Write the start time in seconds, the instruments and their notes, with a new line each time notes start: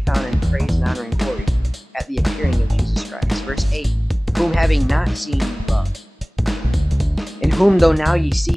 0.07 fingered electric bass B1, kick, closed hi-hat
0.15 snare, clap, closed hi-hat, tambourine
0.33 fingered electric bass D2, kick
0.42 fingered electric bass E2, kick, closed hi-hat, tambourine
0.60 fingered electric bass D2, closed hi-hat
0.69 fingered electric bass E2, kick, closed hi-hat, tambourine
0.86 snare
0.95 closed hi-hat, tambourine
1.12 muted fingered electric bass stroke, kick, closed hi-hat
1.21 snare, clap, closed hi-hat, tambourine
1.38 muted fingered electric bass stroke
1.48 fingered electric bass B1, kick, closed hi-hat, tambourine
1.65 closed hi-hat
1.74 closed hi-hat, tambourine
2.00 muted fingered electric bass stroke, closed hi-hat
2.17 fingered electric bass D2, kick, closed hi-hat
2.26 snare, clap, closed hi-hat, tambourine
2.44 fingered electric bass E2
2.53 fingered electric bass F#1, kick, closed hi-hat, tambourine
2.70 fingered electric bass G#1, closed hi-hat
2.79 fingered electric bass A1, kick, closed hi-hat, tambourine
2.96 snare
3.05 closed hi-hat, tambourine
3.22 fingered electric bass A1, kick, closed hi-hat
3.31 snare, clap, closed hi-hat, tambourine
3.49 muted fingered electric bass stroke
3.58 fingered electric bass G1, kick, open hi-hat, tambourine
3.75 closed hi-hat
3.84 fingered electric bass A1, closed hi-hat, tambourine
4.10 kick, closed hi-hat
4.27 fingered electric bass A1, kick, closed hi-hat
4.36 snare, clap, closed hi-hat, tambourine
4.54 fingered electric bass G1, kick
4.63 fingered electric bass G1, kick, open hi-hat, tambourine
4.80 fingered electric bass A1, closed hi-hat
4.90 fingered electric bass B1, kick, closed hi-hat, tambourine
5.07 snare
5.16 closed hi-hat, tambourine
5.33 muted fingered electric bass stroke, kick, closed hi-hat
5.41 snare, clap, closed hi-hat, tambourine
5.60 muted fingered electric bass stroke
5.68 fingered electric bass F#1, kick, closed hi-hat, tambourine
5.85 closed hi-hat
5.95 closed hi-hat, tambourine
6.21 muted fingered electric bass stroke, closed hi-hat
6.38 fingered electric bass A1, kick, closed hi-hat
6.47 snare, clap, closed hi-hat, tambourine
6.64 fingered electric bass B1
6.74 fingered electric bass D2, kick, closed hi-hat, tambourine
6.91 fingered electric bass C#2, closed hi-hat
7.00 fingered electric bass D2, kick, closed hi-hat, tambourine
7.18 snare
7.27 closed hi-hat, tambourine
7.44 fingered electric bass B1, kick, closed hi-hat
7.52 snare, clap, closed hi-hat, tambourine
7.70 muted fingered electric bass stroke
7.79 fingered electric bass D2, kick, closed hi-hat, tambourine
7.96 closed hi-hat
8.06 fingered electric bass D2, closed hi-hat, tambourine
8.32 kick, closed hi-hat
8.49 fingered electric bass B1, kick, closed hi-hat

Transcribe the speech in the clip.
found in praise and honor and glory at the appearing of Jesus Christ. Verse 8 Whom having not seen ye love, in whom though now ye see